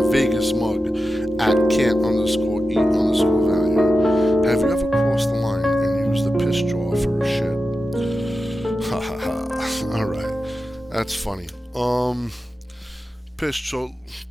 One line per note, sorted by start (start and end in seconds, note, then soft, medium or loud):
0.00 0.78 A3 medium
0.00 0.78 D#4 medium
0.00 0.78 F4 medium
0.00 0.79 F#4 medium
0.00 0.79 C5 loud
1.46 2.50 A3 medium
1.46 2.50 D#4 medium
1.46 2.51 F4 medium
1.46 2.51 F#4 medium
1.46 2.52 C5 loud
2.76 3.15 A3 medium
2.76 3.15 D#4 medium
2.76 3.15 F4 medium
2.76 3.16 F#4 medium
2.76 3.16 D#5 loud
3.19 3.71 A3 medium
3.19 3.71 D#4 medium
3.19 3.72 F4 medium
3.19 3.72 F#4 medium
3.19 3.72 A4 medium
3.76 4.05 A3 medium
3.76 4.54 D#4 medium
3.76 4.55 F4 medium
3.76 4.55 F#4 medium
3.76 4.55 D#5 loud
4.05 4.59 A3 medium
4.05 4.65 A4 loud
4.63 4.91 C#4 medium
4.63 4.90 C#5 medium
4.92 6.05 A#2 medium
4.92 6.05 G#3 soft
4.92 5.62 C#4 medium
4.92 5.63 C#5 loud
5.64 6.06 C#4 medium
5.64 6.18 C#5 loud
6.06 6.33 A#2 soft
6.06 6.33 G#3 soft
6.06 6.33 C#4 medium
6.35 6.90 F3 medium
6.35 6.95 F4 medium
6.92 8.90 A#2 medium
6.92 7.20 G#3 medium
6.92 7.22 C#4 medium
6.92 7.22 G#4 medium
7.21 7.92 C#4 medium
7.21 7.91 C#5 medium
7.94 8.49 A#3 medium
7.94 8.48 A#4 medium
8.65 9.20 A3 medium
8.65 9.19 A4 loud
9.23 9.51 C4 medium
9.23 9.50 C5 loud
9.51 10.22 C4 medium
9.51 10.23 C5 medium
9.81 12.07 A2 medium
9.81 10.96 A3 medium
9.81 12.08 D#4 medium
10.24 10.80 C4 medium
10.24 10.78 C5 medium
10.96 11.51 A3 medium
10.96 11.55 A4 medium
11.53 11.82 C4 medium
11.53 11.80 C5 medium
11.81 12.10 C4 medium
11.81 12.12 C5 medium
12.09 12.93 A2 medium
12.09 12.65 A3 medium
12.09 12.94 D#4 medium
12.09 12.64 A4 medium
12.68 13.52 C4 medium
12.68 13.51 C5 medium
13.27 13.53 A2 soft
13.27 13.53 A3 soft
13.27 13.54 D#4 medium